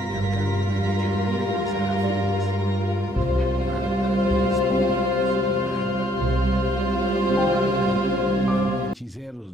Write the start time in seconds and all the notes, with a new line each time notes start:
Already playing: A#6 B6
0.12 G1 G2 G3 F4 A#4
1.53 A#6
2.03 D5
3.16 C2 G3 F4 C5 C6, taiko
3.92 F6
4.31 taiko
4.68 C4 C5 G6
6.20 C2 G3 F4 C5
7.37 G5
7.79 G#6
8.48 D6